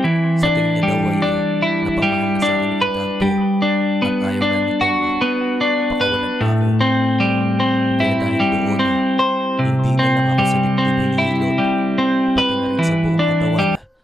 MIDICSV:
0, 0, Header, 1, 2, 480
1, 0, Start_track
1, 0, Key_signature, 1, "minor"
1, 0, Tempo, 796813
1, 22, Time_signature, 4, 2, 24, 8
1, 8285, End_track
2, 0, Start_track
2, 0, Title_t, "Clean electric guitar"
2, 0, Program_c, 0, 27
2, 25, Note_on_c, 0, 52, 72
2, 260, Note_on_c, 0, 62, 73
2, 500, Note_on_c, 0, 55, 73
2, 730, Note_off_c, 0, 62, 0
2, 737, Note_on_c, 0, 62, 74
2, 979, Note_on_c, 0, 64, 77
2, 1217, Note_off_c, 0, 55, 0
2, 1219, Note_on_c, 0, 55, 75
2, 1223, Note_off_c, 0, 52, 0
2, 1453, Note_off_c, 0, 62, 0
2, 1460, Note_on_c, 0, 62, 77
2, 1696, Note_on_c, 0, 71, 82
2, 1938, Note_off_c, 0, 55, 0
2, 1938, Note_on_c, 0, 55, 77
2, 1939, Note_off_c, 0, 71, 0
2, 1940, Note_off_c, 0, 62, 0
2, 1940, Note_off_c, 0, 64, 0
2, 2181, Note_on_c, 0, 62, 74
2, 2422, Note_on_c, 0, 59, 70
2, 2654, Note_off_c, 0, 62, 0
2, 2662, Note_on_c, 0, 62, 75
2, 2897, Note_on_c, 0, 66, 88
2, 3134, Note_off_c, 0, 59, 0
2, 3141, Note_on_c, 0, 59, 72
2, 3372, Note_off_c, 0, 62, 0
2, 3379, Note_on_c, 0, 62, 74
2, 3620, Note_on_c, 0, 71, 90
2, 3859, Note_off_c, 0, 66, 0
2, 3859, Note_on_c, 0, 45, 77
2, 3860, Note_off_c, 0, 62, 0
2, 3860, Note_off_c, 0, 71, 0
2, 3861, Note_off_c, 0, 59, 0
2, 3878, Note_off_c, 0, 55, 0
2, 4100, Note_on_c, 0, 60, 77
2, 4337, Note_on_c, 0, 55, 80
2, 4570, Note_off_c, 0, 60, 0
2, 4577, Note_on_c, 0, 60, 79
2, 4820, Note_on_c, 0, 64, 79
2, 5057, Note_off_c, 0, 55, 0
2, 5059, Note_on_c, 0, 55, 74
2, 5060, Note_off_c, 0, 45, 0
2, 5290, Note_off_c, 0, 60, 0
2, 5297, Note_on_c, 0, 60, 73
2, 5537, Note_on_c, 0, 72, 87
2, 5776, Note_on_c, 0, 48, 73
2, 5779, Note_off_c, 0, 60, 0
2, 5779, Note_off_c, 0, 72, 0
2, 6018, Note_on_c, 0, 60, 69
2, 6253, Note_off_c, 0, 55, 0
2, 6255, Note_on_c, 0, 55, 83
2, 6487, Note_off_c, 0, 60, 0
2, 6494, Note_on_c, 0, 60, 75
2, 6734, Note_off_c, 0, 64, 0
2, 6737, Note_on_c, 0, 64, 76
2, 6975, Note_off_c, 0, 55, 0
2, 6977, Note_on_c, 0, 55, 62
2, 6980, Note_off_c, 0, 48, 0
2, 7211, Note_off_c, 0, 60, 0
2, 7219, Note_on_c, 0, 60, 72
2, 7457, Note_on_c, 0, 71, 86
2, 7700, Note_off_c, 0, 64, 0
2, 7701, Note_off_c, 0, 60, 0
2, 7703, Note_on_c, 0, 52, 69
2, 7947, Note_on_c, 0, 62, 72
2, 8182, Note_off_c, 0, 55, 0
2, 8184, Note_on_c, 0, 55, 78
2, 8285, Note_off_c, 0, 52, 0
2, 8285, Note_off_c, 0, 55, 0
2, 8285, Note_off_c, 0, 62, 0
2, 8285, Note_off_c, 0, 71, 0
2, 8285, End_track
0, 0, End_of_file